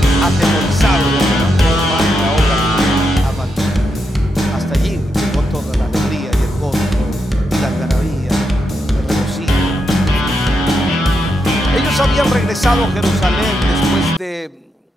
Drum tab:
CC |x-x-x-x-x-x-x-x-|x-x-x-x-x-x-x-x-|----------------|----------------|
HH |----------------|----------------|o---o---o---o---|o---o---o---o---|
SD |----o-------o---|-o--o-------o---|----o-------o---|----o-------o---|
BD |o-------o-------|o-------o-------|o-----o---o-----|o-----o---o-----|

CC |----------------|----------------|----------------|----------------|
HH |o---o---o---o---|o---o---o---o---|o---o---o---o---|o---o---o---o---|
SD |----o-------o---|----o-------o---|----o-------o---|----o-------o---|
BD |o-----o---o-----|o-----o---o-----|o-----o---o-----|o-----o---o-----|

CC |----------------|
HH |o---o---o---o---|
SD |----o-------o---|
BD |o-----o---o-----|